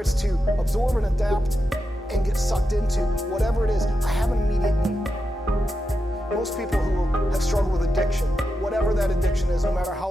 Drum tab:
SH |x--xx--xx--xx--x|x--xx--xx--xx--x|x--xx--xx--xx--x|
SD |--------r-------|--------r-------|--------r-------|
CG |----------------|-------O--------|----------------|
BD |o---o---o---o---|o---o---o---o---|o---o---o---o---|